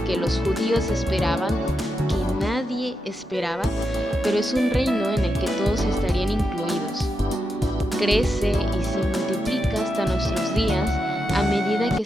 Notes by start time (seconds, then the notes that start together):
Already playing: A1 G3 A3 B3 C#4 E4 A4
0.15 G3 B3 C#4 E4, closed hi-hat
0.27 B1, kick, snare, closed hi-hat
0.45 kick, closed hi-hat
0.57 snare, clap, closed hi-hat
0.76 C#2 G3 B3 C#4 E4, kick, closed hi-hat
0.88 B1 C#5, closed hi-hat
1.07 C#2, closed hi-hat
1.19 D2 D3 A3 C#4 D4 F#4, kick, closed hi-hat
1.37 F#3 A3 C#4 E4, closed hi-hat
1.49 A3 C#4 D4 F#4, kick, closed hi-hat
1.68 D2, closed hi-hat
1.79 snare, clap, closed hi-hat
1.98 D3 F#3 A3 C#4 F#4, closed hi-hat
2.10 G1 F#3 G3 A3 B3 D4 F#4 B4, kick, open hi-hat
2.29 closed hi-hat
2.41 kick, snare
3.34 B4
3.64 A1 G3 A3 B3 C#4 E4 G4 C#5, kick, closed hi-hat, crash
3.82 closed hi-hat
3.94 A3 C#4 E4 G4, closed hi-hat
4.13 kick, closed hi-hat
4.25 G3 B3 C#4 E4, snare, clap, closed hi-hat
4.44 closed hi-hat
4.56 D5, muted fingered electric bass stroke, open hi-hat
4.74 A1, kick, closed hi-hat
4.86 G3 B3 C#4 E4 E5, closed hi-hat
5.05 closed hi-hat
5.17 B1 C#5, kick, snare, closed hi-hat
5.35 A3 C#4 E4 G4, kick, closed hi-hat
5.47 G3 B3 C#4 E4 B4, snare, clap, closed hi-hat
5.66 A1, kick, closed hi-hat
5.78 G1 G3 B3 D4 E4 G4 A4 F#5, closed hi-hat
5.97 F#1, closed hi-hat
6.09 G1 G4, kick, closed hi-hat, tambourine
6.28 closed hi-hat
6.39 kick, closed hi-hat
6.57 B3 D4 E4 G4, closed hi-hat
6.69 G3 B3 D4 G4, snare, clap, closed hi-hat, tambourine
6.88 closed hi-hat
7.01 muted fingered electric bass stroke, kick, open hi-hat, tambourine
7.19 G1 B3 D4 E4 G4, closed hi-hat
7.31 G3 B3 D4 F#4, closed hi-hat, tambourine
7.50 closed hi-hat
7.61 A1 B3 D4 E4 G4, kick, snare, closed hi-hat, tambourine
7.80 kick, closed hi-hat
7.92 G3 B3 D4 F#4, snare, clap, closed hi-hat, tambourine
8.11 G1, closed hi-hat
8.23 F#1 B4, kick, closed hi-hat, tambourine
8.41 G1, closed hi-hat
8.53 A1 C#3 G3 A3 B3 C#4 E4 G4 C#5, kick, closed hi-hat, tambourine
8.72 closed hi-hat
8.84 A3 C#4 E4 G4, closed hi-hat
9.03 kick, closed hi-hat
9.14 G3 B3 C#4 E4, snare, clap, closed hi-hat, tambourine
9.33 closed hi-hat
9.45 D5, muted fingered electric bass stroke, open hi-hat, tambourine
9.64 A1, kick, closed hi-hat
9.76 G3 B3 C#4 E4 E5, closed hi-hat, tambourine
9.95 closed hi-hat
10.07 B1, kick, snare, closed hi-hat, tambourine
10.25 A3 C#4 E4 G4, kick, closed hi-hat
10.37 G3 B3 C#4 E4, snare, clap, closed hi-hat, tambourine
10.56 A1, kick, closed hi-hat
10.68 D2 D3 F#3 A3 C#4 D4 E4 F#4 F#5, closed hi-hat, tambourine
10.87 C#2, closed hi-hat
11.29 D2 F#3 A3 C#4 D4 F#4, kick, snare, crash
11.90 D2 F#3 A3 C#4 D4 F#4, kick, snare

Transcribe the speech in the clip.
que los judíos esperaban, que nadie esperaba, pero es un reino en el que todos estarían incluidos. Crece y se multiplica hasta nuestros días a medida que